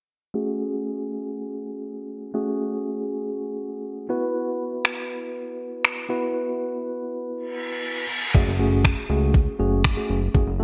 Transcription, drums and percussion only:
4.85 finger snap loud
5.85 finger snap loud
8.35 kick loud
8.35 crash medium
8.85 finger snap loud
8.85 kick loud
9.34 kick loud
9.84 finger snap loud
9.84 kick loud
10.35 kick loud

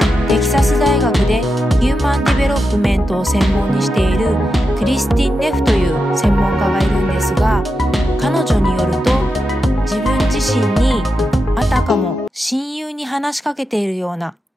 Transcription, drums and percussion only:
0.01 kick loud
0.01 snare loud
0.01 clap medium
0.01 closed hi-hat medium
0.30 closed hi-hat medium
0.44 closed hi-hat medium
0.58 kick loud
0.58 closed hi-hat medium
0.86 closed hi-hat medium
1.01 closed hi-hat medium
1.14 kick loud
1.14 snare loud
1.14 closed hi-hat medium
1.43 open hi-hat medium
1.57 closed hi-hat medium
1.71 kick loud
1.71 closed hi-hat medium
2.00 closed hi-hat medium
2.14 closed hi-hat medium
2.28 kick loud
2.28 snare loud
2.28 clap medium
2.28 closed hi-hat medium
2.56 open hi-hat medium
2.70 closed hi-hat medium
2.84 kick loud
3.41 kick loud
3.41 snare loud
3.97 kick loud
4.54 kick loud
4.54 snare loud
5.11 kick loud
5.67 kick loud
5.67 snare loud
6.24 kick loud
6.80 kick loud
6.80 snare loud
7.37 kick loud
7.37 closed hi-hat medium
7.65 closed hi-hat medium
7.80 closed hi-hat soft
7.94 kick loud
7.94 snare loud
7.94 closed hi-hat medium
8.22 closed hi-hat medium
8.36 closed hi-hat medium
8.50 kick loud
8.50 closed hi-hat medium
8.79 closed hi-hat medium
8.93 closed hi-hat medium
9.07 kick loud
9.07 snare loud
9.07 closed hi-hat medium
9.35 closed hi-hat medium
9.49 closed hi-hat medium
9.63 kick loud
9.63 closed hi-hat medium
9.92 closed hi-hat medium
10.06 closed hi-hat medium
10.20 kick loud
10.20 snare loud
10.20 closed hi-hat medium
10.48 open hi-hat medium
10.63 closed hi-hat medium
10.76 kick loud
10.76 closed hi-hat medium
10.76 high tom medium
10.91 high tom medium
11.05 closed hi-hat medium
11.19 closed hi-hat medium
11.19 mid tom medium
11.33 kick loud
11.33 closed hi-hat medium
11.33 mid tom medium
11.62 floor tom loud
11.62 open hi-hat medium
11.76 closed hi-hat medium
11.76 floor tom medium

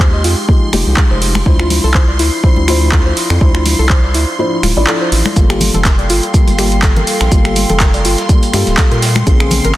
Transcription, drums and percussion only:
0.00 kick loud
0.24 open hi-hat medium
0.49 kick loud
0.73 finger snap medium
0.73 open hi-hat loud
0.73 high conga medium
0.97 kick loud
0.97 clap loud
1.22 open hi-hat medium
1.35 finger snap medium
1.35 high conga medium
1.46 kick loud
1.59 finger snap medium
1.70 open hi-hat medium
1.70 high conga medium
1.94 kick loud
1.94 clap loud
2.19 open hi-hat medium
2.44 kick loud
2.56 high conga medium
2.68 finger snap medium
2.68 open hi-hat loud
2.92 kick loud
2.92 clap loud
3.17 open hi-hat loud
3.30 finger snap medium
3.41 kick loud
3.55 finger snap medium
3.66 open hi-hat loud
3.66 high conga medium
3.89 kick loud
3.89 clap loud
4.14 open hi-hat medium
4.63 finger snap medium
4.63 open hi-hat medium
4.63 high conga medium
4.87 clap loud
5.12 open hi-hat loud
5.25 finger snap medium
5.25 high conga medium
5.36 kick loud
5.36 closed hi-hat medium
5.36 shaker medium
5.50 finger snap medium
5.50 closed hi-hat soft
5.61 open hi-hat loud
5.61 high conga medium
5.61 low conga medium
5.61 shaker medium
5.74 closed hi-hat medium
5.74 low conga medium
5.85 kick loud
5.85 snare loud
5.85 clap loud
5.85 closed hi-hat medium
5.85 shaker medium
5.99 closed hi-hat soft
6.10 open hi-hat loud
6.10 shaker medium
6.23 closed hi-hat soft
6.34 kick loud
6.34 closed hi-hat medium
6.34 shaker medium
6.47 closed hi-hat soft
6.47 high conga medium
6.58 finger snap medium
6.58 open hi-hat loud
6.58 shaker medium
6.72 closed hi-hat medium
6.82 kick loud
6.82 snare loud
6.82 clap loud
6.82 closed hi-hat medium
6.82 shaker medium
6.96 closed hi-hat soft
6.96 low conga medium
7.07 open hi-hat loud
7.07 shaker medium
7.21 finger snap medium
7.21 snare soft
7.21 closed hi-hat medium
7.32 kick loud
7.32 closed hi-hat medium
7.32 shaker medium
7.45 finger snap medium
7.45 closed hi-hat soft
7.56 open hi-hat loud
7.56 high conga medium
7.56 shaker medium
7.69 closed hi-hat medium
7.69 low conga medium
7.80 kick loud
7.80 snare loud
7.80 clap loud
7.80 closed hi-hat medium
7.80 shaker medium
7.94 closed hi-hat soft
8.05 open hi-hat loud
8.05 shaker medium
8.18 snare medium
8.18 closed hi-hat medium
8.29 kick loud
8.29 closed hi-hat medium
8.29 shaker medium
8.43 closed hi-hat soft
8.53 finger snap medium
8.53 open hi-hat loud
8.53 high conga medium
8.53 shaker medium
8.67 snare soft
8.67 closed hi-hat medium
8.77 kick loud
8.77 snare loud
8.77 clap loud
8.77 closed hi-hat medium
8.77 shaker medium
8.91 closed hi-hat soft
9.02 snare loud
9.02 open hi-hat loud
9.02 shaker medium
9.16 finger snap medium
9.16 closed hi-hat medium
9.16 high conga medium
9.27 kick loud
9.27 closed hi-hat medium
9.27 shaker medium
9.40 finger snap medium
9.40 closed hi-hat soft
9.51 open hi-hat loud
9.51 high conga medium
9.51 low conga medium
9.51 shaker medium
9.64 closed hi-hat soft
9.64 low conga medium

